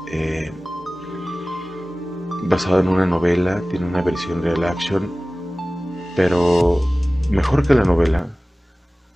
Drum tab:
CC |--------|--------|--------|--------|
HH |--------|--------|--------|--------|
CP |--------|--------|--------|--------|
BD |--------|--------|--------|--------|

CC |x-------|
HH |xxxxxxxx|
CP |----x---|
BD |o-----o-|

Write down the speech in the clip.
Eh, basado en una novela, tiene una versión real action, pero mejor que la novela,